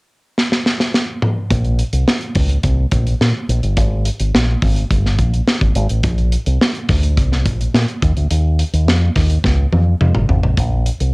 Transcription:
0.38 snare
0.52 snare
0.66 snare
0.80 snare
0.94 snare
1.22 mid tom
1.50 A#1, kick, closed hi-hat
1.64 closed hi-hat
1.79 closed hi-hat
1.93 C2, closed hi-hat
2.08 snare
2.21 closed hi-hat
2.35 C#2, kick, open hi-hat
2.49 closed hi-hat
2.63 C2, kick, closed hi-hat
2.91 A#1, kick, closed hi-hat
3.07 closed hi-hat
3.21 A#2, snare
3.49 A#1, closed hi-hat
3.63 G1, closed hi-hat
3.77 G#1, kick, closed hi-hat
4.05 closed hi-hat
4.20 G#1, closed hi-hat
4.34 A#1, snare
4.62 G#1, kick, open hi-hat
4.76 closed hi-hat
4.91 G1, kick, closed hi-hat
5.06 snare
5.19 A#1, kick, closed hi-hat
5.34 closed hi-hat
5.47 snare
5.61 G#1, kick, closed hi-hat
5.75 G#1, closed hi-hat
5.89 A1, closed hi-hat
6.03 A#1, kick, closed hi-hat
6.18 closed hi-hat
6.32 closed hi-hat
6.46 C2, closed hi-hat
6.61 snare
6.75 closed hi-hat
6.89 D2, kick, snare, open hi-hat
7.03 closed hi-hat
7.17 C2, kick, closed hi-hat
7.32 snare
7.45 A#1, kick, closed hi-hat
7.61 closed hi-hat
7.74 A#2, snare
7.88 closed hi-hat
8.02 D#2, kick, closed hi-hat
8.17 D2, closed hi-hat
8.31 D#2, closed hi-hat
8.59 closed hi-hat
8.73 D#2, closed hi-hat
8.88 F2, snare
9.16 D#2, kick, snare, open hi-hat
9.30 closed hi-hat
9.44 C#2, kick, snare
9.73 F2, high tom
10.01 F2, mid tom
10.15 G1, mid tom
10.29 G#1, floor tom
10.43 A1, floor tom
10.57 A#1, kick, closed hi-hat
10.86 closed hi-hat
11.00 C2, closed hi-hat

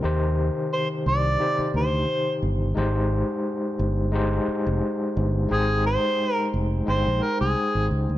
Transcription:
Already playing: C3 D#4 G4 C5
0.01 D#2 D#3 D#4 G4 C5
0.73 C5
1.06 C2 D5
1.38 C3 D#4 G4 C5
1.59 muted fingered electric bass stroke
1.74 D2 C5
2.42 G1
2.75 G#1 G#3 D#4 G4 C5
3.79 G1
4.12 G#3 D#4 G4 C5
4.48 muted fingered electric bass stroke
4.66 F1
5.17 G1
5.49 G#1 G#3 D#4 G#4 C5 G5
5.86 C5
6.34 A#4
6.54 F1
6.86 G1 G#3 D#4 C5 G5
7.07 A#1
7.23 A#4
7.41 C2 G#4
7.75 G#1
7.91 C#2
8.09 D2

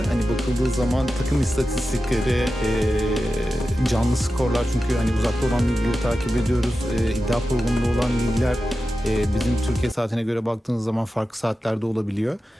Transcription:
Already playing: G#1 G#3 C#4 F4 G#4 C5
0.03 C#4 F4 G#4 C5, kick, closed hi-hat, ride
0.13 shaker
0.22 closed hi-hat, ride, shaker
0.28 C#4 F4 G#4
0.34 C5
0.39 snare, closed hi-hat, ride
0.48 high bongo, shaker
0.56 closed hi-hat, ride, shaker
0.65 cross-stick, closed hi-hat
0.74 closed hi-hat, ride
0.82 high bongo, shaker
0.91 kick, closed hi-hat, ride, shaker
0.99 C#4 F4 G#4 C5, closed hi-hat
1.07 C#4 F4 G#4 C5, snare, closed hi-hat, ride
1.17 shaker
1.26 C#2, open hi-hat, ride, high bongo, shaker
1.34 high bongo
1.42 F1 D#4 G4 G#4 C5 G5, kick, closed hi-hat, ride
1.52 cross-stick, shaker
1.60 closed hi-hat, ride, shaker
1.67 D#4 G4 G#4
1.72 C5
1.78 snare, closed hi-hat, ride
1.87 high bongo, shaker
1.95 F4, closed hi-hat, ride, shaker
2.04 cross-stick, closed hi-hat
2.12 G#4, closed hi-hat, ride
2.22 high bongo, shaker
2.30 kick, closed hi-hat, ride, shaker
2.37 D#4 G4 G#4 C5, closed hi-hat
2.46 D#4 G4 G#4 A#4 C5, snare, closed hi-hat, ride
2.56 snare
2.64 D#1, open hi-hat, ride, shaker
2.74 high bongo
2.80 D#4 G4 G#4 C5, kick, closed hi-hat, ride
2.91 shaker
2.99 closed hi-hat, ride, shaker
3.05 D#4 G4 G#4
3.11 C5
3.16 snare, closed hi-hat, ride
3.26 high bongo, shaker
3.34 closed hi-hat, ride, shaker
3.43 closed hi-hat
3.51 closed hi-hat, ride
3.60 high bongo, shaker
3.68 kick, closed hi-hat, ride, shaker
3.76 D#4 G4 G#4 C5, closed hi-hat
3.84 C2 D#4 G4 G#4 C5, snare, closed hi-hat, ride
4.03 open hi-hat, ride, shaker
4.13 high bongo
4.19 A#1 G#3 C#4 F4 G#4 C5, kick, closed hi-hat, ride
4.30 cross-stick, shaker
4.38 closed hi-hat, ride, shaker
4.44 C#4 F4 G#4
4.50 C5
4.55 snare, closed hi-hat, ride
4.64 high bongo, shaker
4.73 F4, closed hi-hat, ride, shaker
4.82 cross-stick, closed hi-hat
4.90 G#4, closed hi-hat, ride
4.98 high bongo, shaker
5.07 kick, closed hi-hat, ride, shaker
5.15 C#4 F4 G#4 C5, closed hi-hat
5.23 C#4 F4 G#4 C5, snare, closed hi-hat, ride
5.34 snare
5.42 G#1 G4, open hi-hat, ride, shaker
5.50 high bongo
5.58 C#4 F4 G#4 A#4 C5, kick, closed hi-hat, ride
5.68 cross-stick, shaker
5.77 closed hi-hat, ride, shaker
5.83 C#4 F4 G#4
5.88 C5
5.94 snare, closed hi-hat, ride
6.03 high bongo, shaker
6.11 kick, closed hi-hat, ride, shaker
6.21 cross-stick, closed hi-hat
6.29 closed hi-hat, ride
6.38 high bongo, shaker
6.46 A#1, kick, closed hi-hat, ride, shaker
6.55 closed hi-hat
6.63 snare, closed hi-hat, ride
6.72 kick, shaker
6.79 C#4 F4 G#4 C5, open hi-hat, ride, shaker
6.90 F1, closed hi-hat, high bongo
6.96 F1 D#4 G4 G#4 C5 G5, kick, closed hi-hat, ride
7.07 cross-stick, shaker
7.15 closed hi-hat, ride, shaker
7.22 D#4 G4 G#4
7.27 C5
7.33 snare, closed hi-hat, ride
7.42 high bongo, shaker
7.50 F4, closed hi-hat, ride, shaker
7.59 cross-stick, closed hi-hat
7.67 G#4, closed hi-hat, ride
7.77 high bongo, shaker
7.85 kick, closed hi-hat, ride, shaker
7.92 D#4 G4 G#4 C5, closed hi-hat
8.00 D#4 G4 A#4 C5, snare, closed hi-hat, ride
8.11 snare
8.19 D#1, open hi-hat, ride, shaker
8.28 high bongo
8.35 D#4 G4 G#4 C5, kick, closed hi-hat, ride
8.46 shaker
8.54 closed hi-hat, ride, shaker
8.60 D#4 G4 G#4
8.66 C5
8.71 snare, closed hi-hat, ride
8.81 high bongo, shaker
8.89 closed hi-hat, ride, shaker
8.98 closed hi-hat
9.06 closed hi-hat, ride
9.15 high bongo, shaker
9.23 kick, closed hi-hat, ride, shaker
9.31 D#4 G4 G#4 C5, closed hi-hat
9.39 C2 D#4 G#4 C5, snare, closed hi-hat, ride
9.58 open hi-hat, ride, shaker
9.68 high bongo
9.74 A#1 C#4 F4 G#4 C5, kick, closed hi-hat, ride
9.85 cross-stick, shaker

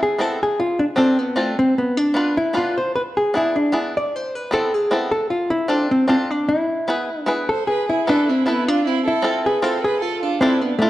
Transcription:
0.03 G#4
0.18 B3 C4 E4 A4
0.43 G#4
0.60 F4
0.79 D4
0.96 C4 D4 F4 A4
1.19 B3
1.36 A3 C4 D4 F4 A4
1.59 C4
1.78 B3
1.97 D4
2.14 B3 D4 F4 B4
2.37 E4
2.53 B3 D4 F4 B4
2.78 C5
2.96 B4
3.17 G#4
3.34 B3 D4 E4 G#4
3.56 D4
3.72 B3 D4 E4 G#4
3.97 D5
4.16 C5
4.35 B4
4.51 B3 C4 E4 A4
4.74 G#4
4.91 B3 C4 E4 A4
5.11 A4
5.30 F4
5.50 E4
5.68 C4 D4 F4 A4
5.91 C4
6.08 C4 D4 F4 A4
6.31 D4
6.49 E4
6.88 B3 E4 G#4 B4
7.22 D4
7.26 B3 E4 G#4 B4
7.49 A4 C5
7.67 G#4 B4
7.88 E4 G#4
8.07 B3 D4 E4 A4 B4
8.28 C4 E4
8.46 B3 E4 A4 B4
8.68 D4 F4
8.85 C4 E4
9.05 E4 A4
9.22 C4 E4 F4 A4
9.45 G#4 B4
9.62 C4 E4 F4 A4 C5
9.83 G#4 B4
10.00 F4 A4
10.22 D4 F4
10.41 C4 D4 E4 F4 A4
10.61 B3 D4
10.79 A3 D4 E4 F4 A4

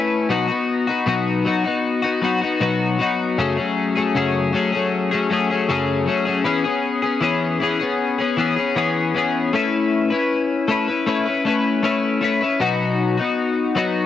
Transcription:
Already playing: A3 C#4 E4 B4
0.29 B2 F#3 B3 D#4 F#4
0.48 B3 D#4 F#4
0.87 B3 D#4 F#4
1.06 B2 F#3 B3 D#4 F#4
1.45 F#3 B3 D#4 F#4
1.64 B3 D#4 F#4
2.02 B3 D#4 F#4
2.22 F#3 B3 D#4 F#4
2.41 B3 D#4 F#4
2.60 B2 F#3 B3 D#4 F#4
2.99 F#3 B3 D#4 F#4
3.38 F#2 C#3 F#3 A3 C#4 G#4
3.57 F#3 A3 C#4 G#4
3.95 F#3 A3 C#4 G#4
4.15 F#2 C#3 F#3 A3 C#4 G#4
4.53 F#3 A3 C#4 G#4
4.72 F#3 A3 C#4 G#4
5.11 F#3 A3 C#4 G#4
5.30 F#3 A3 C#4 G#4
5.50 F#3 A3 C#4 G#4
5.69 F#2 C#3 F#3 A3 C#4 G#4
6.06 F#3 A3 C#4 G#4
6.25 F#3 A3 C#4 G#4
6.44 E3 B3 C#4 G#4
6.64 B3 C#4 G#4
7.02 B3 C#4 G#4
7.21 E3 B3 C#4 G#4
7.60 E3 B3 C#4 G#4
7.80 B3 C#4 G#4
8.19 B3 C#4 G#4
8.37 E3 B3 C#4 G#4
8.56 B3 C#4 G#4
8.76 E3 B3 C#4 G#4
9.15 E3 B3 C#4 G#4
9.53 A3 C#4 E4 B4
10.10 C#4 E4 B4
10.68 A3 C#4 E4 B4
10.88 C#4 E4 B4
11.06 A3 C#4 E4 B4
11.25 C#4 E4 B4
11.45 A3 C#4 E4 B4
11.83 A3 C#4 E4 B4
12.21 A3 C#4 E4 B4
12.41 C#4 E4 B4
12.60 B2 F#3 B3 D#4 F#4
13.18 B3 D#4 F#4
13.75 F#3 B3 D#4 F#4

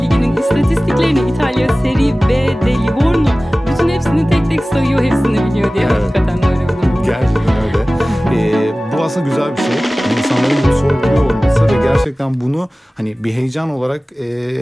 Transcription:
Already playing: A1 F#4 C#5 A5
0.10 F#3 A3 C#4 E4, kick, high agogo, shaker
0.23 shaker
0.37 C#5, cross-stick, shaker
0.51 A1 F#3 A3 C#4 E4, cross-stick, shaker
0.63 kick, high agogo, shaker
0.77 cross-stick, shaker
0.89 C#2 F#3 A3 C#4 E4 B4, shaker
1.03 cross-stick, high agogo, shaker
1.15 B1 F#3 B3 D#4 F#4 D#5 B5, shaker
1.29 shaker
1.42 cross-stick, high agogo, shaker
1.56 A1 F#3 B3 D#4 F#4, shaker
1.68 B1, kick, cross-stick, high agogo, low woodblock, shaker
1.83 shaker
1.94 A1 F#3 B3 D#4 F#4 A4, kick, shaker
2.08 shaker
2.21 F#1 F#3 A3 C#4 F#4 C#5 A5, kick, high agogo, shaker
2.34 shaker
2.47 cross-stick, shaker
2.61 B1 F#3 A3 C#4 F#4, kick, shaker
2.74 high agogo, shaker
2.87 cross-stick, shaker
3.00 A1 F#3 A3 C#4 F#4, kick, shaker
3.14 cross-stick, high agogo, shaker
3.26 E1 E3 G#3 B3 E4 B4 G#5, kick, shaker
3.39 shaker
3.53 kick, cross-stick, high agogo, shaker
3.66 F#1 E3 G#3 B3 E4, shaker
3.79 E1, cross-stick, high agogo, low woodblock, shaker
3.94 shaker
4.05 A1 F#3 A3 C#4 E4 F#4 C#5 A5
4.19 shaker
4.31 F#3 A3 C#4 E4, kick, high agogo, shaker
4.45 shaker
4.58 cross-stick, shaker
4.72 A1 F#3 A3 C#4 E4, shaker
4.85 high agogo, shaker
4.98 cross-stick, shaker
5.10 C#2 F#3 A3 C#4 E4, shaker
5.24 cross-stick, high agogo, shaker
5.37 B1 F#3 B3 D#4 F#4 D#5 B5, shaker
5.50 shaker
5.63 cross-stick, high agogo, shaker
5.77 A1 F#3 B3 D#4 F#4, shaker
5.90 B1, kick, cross-stick, high agogo, low woodblock, shaker
6.04 shaker
6.16 A1 F#3 B3 D#4 F#4, kick
6.29 shaker
6.42 F#1 F#3 A3 C#4 F#4 C#5 A5, kick, high agogo, shaker
6.55 shaker
6.68 cross-stick, shaker
6.82 B1 F#3 A3 C#4 F#4, kick, shaker
6.95 high agogo, shaker
7.08 cross-stick, shaker
7.21 A1 F#3 A3 C#4 F#4, kick, shaker
7.35 cross-stick, high agogo, shaker
7.47 E1 E3 G#3 B3 E4 B4 G#5, kick, shaker
7.61 shaker
7.74 kick, cross-stick, high agogo, shaker
7.87 F#1 E3 G#3 B3 E4, shaker
8.00 E1, cross-stick, high agogo, low woodblock, shaker
8.15 shaker
8.26 A1 F#3 A3 C#4 E4 F#4 C#5 A5
8.40 shaker
8.53 F#3 A3 C#4 E4
8.93 F#3 A3 C#4 E4
9.31 F#3 A3 C#4 E4
9.58 F#3 B3 D#4 F#4 D#5 B5, snare
9.65 snare
9.72 snare
9.78 snare
9.85 snare
9.91 snare
9.98 F#3 B3 D#4 F#4, snare
10.04 snare
10.11 snare
10.18 snare
10.25 snare
10.31 snare
10.37 F#3 B3 D#4 F#4, snare
10.44 snare
10.51 snare
10.57 snare
10.63 F#1 F#3 A3 C#4 F#4 A4 B4 C#5 A5, kick, high agogo, shaker
10.76 shaker
10.90 cross-stick
11.03 B1 F#3 A3 C#4 F#4 C#5, cross-stick, shaker
11.16 kick, high agogo, low woodblock, shaker
11.29 cross-stick, shaker
11.42 A1 F#3 A3 C#4 F#4 C#5, kick
11.56 C#5, cross-stick, mid tom, high agogo, shaker
11.68 E1 E3 G#3 B3 E4 G#4 B4 E5 B5, shaker
11.81 shaker
11.95 kick, cross-stick, high agogo, shaker

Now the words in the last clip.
liginin istatistiklerini İtalya Serie B de Livorno bütün hepsini tek tek sayıyor hepsini biliyor diye. Evet. Hakikaten de öyle bir durum var. Gerçekten öyle. ee, bu aslında güzel bir şey. Hani insanların bunu sorguluyor olması ve gerçekten bunu hani bir heyecan olarak e,